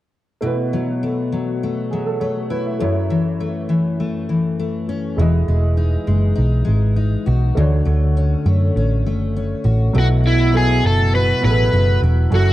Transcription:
0.41 2.80 B2 medium
0.41 2.76 A3 medium
0.41 2.77 E4 medium
0.41 2.77 F#4 medium
0.46 1.90 B4 medium
0.73 1.32 F#3 soft
1.03 1.63 A3 medium
1.32 1.92 F#3 soft
1.63 2.21 A3 medium
1.91 3.10 F#3 soft
1.91 2.05 G#4 soft
2.06 2.20 A4 medium
2.20 3.40 A3 medium
2.20 2.49 C#5 medium
2.50 4.88 E4 medium
2.50 2.65 B4 medium
2.66 2.94 E5 medium
2.79 5.19 F#2 medium
2.79 5.14 A3 medium
2.79 5.15 E4 medium
2.79 5.16 F#4 medium
2.84 5.17 C#5 medium
3.10 3.69 E3 medium
3.40 3.99 A3 medium
3.69 4.29 E3 medium
4.00 4.58 A3 medium
4.29 5.19 E3 soft
4.59 5.25 A3 medium
4.89 5.25 C#4 medium
5.16 5.42 E1 medium
5.16 7.57 E3 medium
5.16 7.52 G#3 medium
5.16 7.52 E4 medium
5.16 7.53 F#4 medium
5.21 7.54 D#5 medium
5.48 5.96 E1 medium
5.48 6.06 G#3 medium
5.77 6.34 D#4 medium
6.07 6.32 F#1 medium
6.07 6.64 G#3 medium
6.35 6.62 B1 medium
6.35 6.95 D#4 medium
6.65 7.15 G#1 medium
6.65 7.61 G#3 medium
6.96 7.62 D#4 medium
7.26 7.51 B1 medium
7.26 9.64 F#4 medium
7.55 7.81 D2 medium
7.55 9.94 D3 medium
7.55 9.90 A3 medium
7.55 9.91 D4 medium
7.55 9.91 F#4 medium
7.60 9.93 C#5 medium
7.85 8.34 D2 medium
7.85 8.45 A3 medium
8.17 8.76 C#4 medium
8.46 8.70 F#2 medium
8.46 9.06 A3 medium
8.76 9.06 A1 medium
8.76 9.35 C#4 medium
9.06 9.53 F#1 medium
9.06 10.23 A3 medium
9.36 10.01 C#4 medium
9.64 9.89 A1 medium
9.64 10.54 F#4 medium
9.93 10.80 B1 medium
9.93 12.33 B2 medium
9.93 10.42 F#3 medium
9.93 10.42 B3 medium
9.93 10.43 E4 medium
9.93 10.43 A4 medium
9.99 10.07 F#4 medium
10.24 12.53 A3 medium
10.24 10.54 E4 medium
10.52 11.25 F#3 medium
10.52 11.25 B3 medium
10.52 11.26 E4 medium
10.52 11.15 F#4 medium
10.52 11.26 A4 medium
10.57 10.86 G#4 medium
10.84 11.32 F#1 medium
10.84 11.43 E4 medium
10.84 11.15 A4 medium
11.15 11.73 F#4 medium
11.15 11.44 B4 medium
11.41 11.68 A1 medium
11.41 12.14 F#3 medium
11.41 12.14 B3 medium
11.41 12.15 E4 medium
11.41 12.03 E4 medium
11.41 11.50 G#4 medium
11.41 12.00 B4 medium
11.50 12.18 A4 medium
11.73 11.97 F#1 medium
11.73 12.53 F#4 medium
12.02 12.26 E1 medium
12.02 12.53 E4 medium
12.30 12.53 F#1 medium
12.30 12.53 F#2 medium
12.30 12.53 F#3 medium
12.30 12.53 C#4 medium
12.30 12.53 E4 medium
12.30 12.53 A4 medium
12.35 12.53 F#4 medium

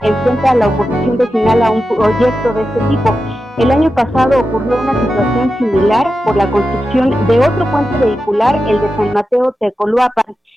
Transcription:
0.00 0.58 F#1 medium
0.00 0.58 F#2 medium
0.00 0.57 C#3 medium
0.00 0.58 F#3 medium
0.00 0.58 A3 medium
0.00 0.33 C#4 medium
0.00 0.59 E4 medium
0.00 0.39 C#5 medium
0.37 0.62 E4 medium
0.37 0.62 E5 medium
0.61 0.85 C#2 medium
0.61 0.85 C#3 medium
0.61 0.85 F#3 medium
0.61 0.85 A3 medium
0.61 0.76 D4 medium
0.61 0.85 E4 medium
0.66 0.77 D5 medium
0.78 0.84 E4 medium
0.78 0.86 E5 medium
0.88 1.12 F#1 medium
0.88 1.12 F#2 medium
0.88 1.12 D3 medium
0.88 1.12 F#3 medium
0.88 1.12 A3 medium
0.88 1.12 B3 medium
0.88 1.12 D4 medium
0.88 1.12 F#4 medium
0.92 1.04 F#4 medium
0.92 1.05 F#5 medium
1.21 1.26 G#4 medium
1.21 1.27 G#5 medium
1.33 1.96 F#4 medium
1.33 1.97 F#5 medium
1.43 1.66 F#1 medium
1.43 1.66 F#2 medium
1.43 1.66 D3 medium
1.43 1.66 F#3 medium
1.43 1.66 A3 medium
1.43 1.67 A3 medium
1.43 1.67 B3 medium
1.43 1.67 D4 medium
1.43 1.67 F#4 medium
1.96 2.75 G#1 medium
1.96 2.75 G#2 medium
1.96 2.74 C#3 medium
1.96 2.75 G#3 medium
1.96 2.76 B3 medium
1.96 2.75 C#4 medium
1.96 2.75 E4 medium
2.00 2.49 E4 medium
2.00 2.76 E4 medium
2.00 2.51 E5 medium
2.54 2.91 C#4 medium
2.54 2.91 C#5 medium
2.77 3.01 G#1 medium
2.77 3.01 G#2 medium
2.77 3.01 C#3 medium
2.77 3.01 G#3 medium
2.77 3.02 G#3 medium
2.77 3.01 B3 medium
2.77 3.01 C#4 medium
2.77 3.02 E4 medium
2.94 3.83 B3 medium
2.94 3.84 B4 medium
3.04 3.28 A1 medium
3.04 3.28 A2 medium
3.04 3.28 C#3 medium
3.04 3.28 A3 medium
3.04 3.28 B3 medium
3.04 3.28 C#4 medium
3.04 3.28 E4 medium
3.57 3.81 E1 medium
3.57 3.82 E1 medium
3.57 3.81 E2 medium
3.57 3.81 C#3 medium
3.57 3.81 A3 medium
3.57 3.82 A3 medium
3.57 3.81 B3 medium
3.57 3.82 B3 medium
3.57 3.82 C#4 medium
3.57 3.82 E4 medium
3.86 4.12 G1 medium
3.92 3.99 F#1 soft
3.99 4.06 G1 medium
4.06 4.13 G#1 medium
4.12 4.90 A1 medium
4.12 4.90 A2 medium
4.12 4.89 D3 medium
4.12 4.90 F#3 medium
4.12 4.90 A3 medium
4.12 4.90 B3 medium
4.12 4.90 D4 medium
4.16 4.91 F#4 medium
4.68 5.05 G#4 medium
4.68 5.06 G#5 medium
4.93 5.16 A1 medium
4.93 5.16 A2 medium
4.93 5.16 D3 medium
4.93 5.16 F#3 medium
4.93 5.16 A3 medium
4.93 5.16 B3 medium
4.93 5.16 D4 medium
4.93 5.16 F#4 medium
5.08 5.45 F#4 medium
5.08 5.45 F#5 loud
5.18 5.42 B1 medium
5.18 5.43 B1 medium
5.18 5.42 B2 medium
5.18 5.42 D3 medium
5.18 5.42 B3 medium
5.18 5.43 B3 medium
5.18 5.42 C#4 medium
5.18 5.43 C#4 medium
5.18 5.43 D4 medium
5.18 5.42 F#4 medium
5.47 5.60 F#4 medium
5.47 5.62 F#5 medium
5.61 5.73 E4 medium
5.61 5.75 E5 medium
5.72 5.96 F#1 medium
5.72 5.97 F#1 medium
5.72 5.96 F#2 medium
5.72 5.96 D3 medium
5.72 5.96 B3 medium
5.72 5.97 B3 medium
5.72 5.96 C#4 medium
5.72 5.97 C#4 medium
5.72 5.97 D4 medium
5.72 5.96 F#4 medium
5.77 5.88 D4 medium
5.77 5.89 D5 medium
5.90 6.01 F#4 medium
5.90 6.02 F#5 medium
6.02 6.39 F4 medium
6.02 6.40 F5 medium
6.26 7.04 C#2 medium
6.26 7.05 C#2 medium
6.26 7.02 C#3 medium
6.26 7.03 G#3 medium
6.26 7.04 B3 medium
6.26 7.05 B3 medium
6.26 7.05 C#4 medium
6.26 7.05 F4 medium
6.43 6.48 F#4 medium
6.43 6.49 F#5 medium
6.56 6.80 F4 medium
6.56 6.80 F5 medium
6.84 6.96 C#4 medium
6.84 6.96 C#5 medium
7.04 7.85 G#1 medium
7.04 7.85 G#2 medium
7.04 7.84 C#3 medium
7.04 7.84 G#3 medium
7.04 7.85 B3 medium
7.08 7.86 G#1 medium
7.08 7.87 B3 medium
7.08 7.87 C#4 medium
7.08 7.22 D4 medium
7.08 7.86 F4 medium
7.08 7.87 F4 medium
7.08 7.23 D5 medium
7.23 7.30 C#4 medium
7.23 7.29 C#5 medium
7.37 7.62 B3 medium
7.37 7.62 B4 medium
7.64 8.14 B3 medium
7.64 8.14 B4 medium
7.89 8.13 C#2 medium
7.89 8.13 C#3 medium
7.89 8.13 G#3 medium
7.89 8.13 B3 medium
7.89 8.13 C#4 medium
7.89 8.13 F4 medium
8.17 8.24 D4 medium
8.17 8.24 D5 medium
8.32 8.45 C#4 medium
8.32 8.44 C#5 medium
8.43 9.14 G#1 medium
8.43 9.14 G#2 medium
8.43 9.14 D3 medium
8.43 9.14 G#3 medium
8.43 9.14 B3 medium
8.43 9.14 D4 medium
8.43 8.95 D4 medium
8.43 9.14 G#4 medium
8.43 8.96 D5 medium
8.47 9.14 G#4 medium
9.01 9.13 F#4 medium
9.01 9.13 F#5 medium

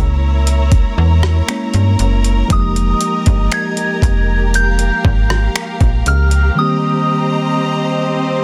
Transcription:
0.00 0.84 C#2 medium
0.00 1.43 G#3 medium
0.00 1.44 A#3 medium
0.00 1.45 C#4 medium
0.00 1.46 E4 medium
0.00 2.46 E4 medium
0.00 1.46 A#4 medium
0.00 6.53 A#4 medium
0.00 2.46 C#5 medium
0.00 6.53 A#5 medium
0.00 1.46 E6 loud
0.47 closed hi-hat medium
0.72 kick loud
0.72 closed hi-hat soft
0.98 1.42 E2 loud
1.23 cross-stick loud
1.48 2.50 G#3 medium
1.48 2.50 A#3 medium
1.48 2.51 C#4 medium
1.48 2.51 E4 medium
1.48 2.51 C#5 medium
1.48 finger snap loud
1.48 closed hi-hat medium
1.74 1.96 G2 medium
1.74 closed hi-hat soft
1.99 2.44 F#1 medium
1.99 closed hi-hat medium
2.24 closed hi-hat soft
2.48 2.94 F1 loud
2.48 6.52 F3 medium
2.48 2.56 G3 soft
2.48 6.53 A#3 medium
2.48 8.44 G4 medium
2.48 4.51 D#5 medium
2.48 kick loud
2.48 closed hi-hat medium
2.48 swell medium
2.53 6.56 G#3 medium
2.53 6.54 D#4 medium
2.53 6.55 G4 medium
2.53 3.56 D#6 medium
2.76 closed hi-hat soft
3.01 closed hi-hat medium
3.26 3.49 G1 medium
3.26 kick medium
3.26 closed hi-hat soft
3.52 4.58 G#6 loud
3.52 finger snap loud
3.52 closed hi-hat medium
3.77 closed hi-hat medium
4.02 4.91 F1 medium
4.02 kick medium
4.02 closed hi-hat medium
4.54 6.55 F5 medium
4.54 5.52 G6 medium
4.54 closed hi-hat medium
4.79 closed hi-hat soft
5.05 5.49 G#1 loud
5.05 kick loud
5.30 cross-stick loud
5.56 finger snap loud
5.56 closed hi-hat medium
5.81 6.03 A#1 medium
5.81 kick loud
5.81 closed hi-hat soft
6.06 6.51 C#2 medium
6.06 6.59 F6 medium
6.06 closed hi-hat medium
6.31 closed hi-hat soft
6.55 8.44 D#3 medium
6.55 8.44 G3 medium
6.55 8.44 A#3 medium
6.55 8.44 C5 medium
6.55 8.44 D#5 medium
6.55 8.44 A#5 loud
6.55 8.44 D#6 loud
6.59 8.44 C4 medium
6.59 8.44 G4 medium

